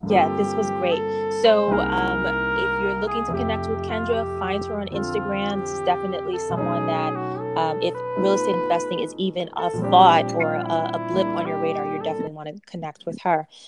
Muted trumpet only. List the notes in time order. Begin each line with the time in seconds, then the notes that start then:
0.11 G4
0.92 A4
1.45 C5
1.72 A#4
3.07 G#4
3.34 G4
3.89 F4
4.14 G4
4.95 F4
5.51 G4
6.33 A4
6.57 G#4
7.16 F#4
7.40 A4
7.95 B4
9.58 A4
9.83 G4
10.40 F4
10.64 E4
11.45 G4
12.01 A4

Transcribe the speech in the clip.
Yeah, this was great. So, um, if you're looking to connect with Kendra, find her on Instagram. This is definitely someone that, um, if real estate investing is even a thought or a, a, blip on your radar, you definitely want to connect with her.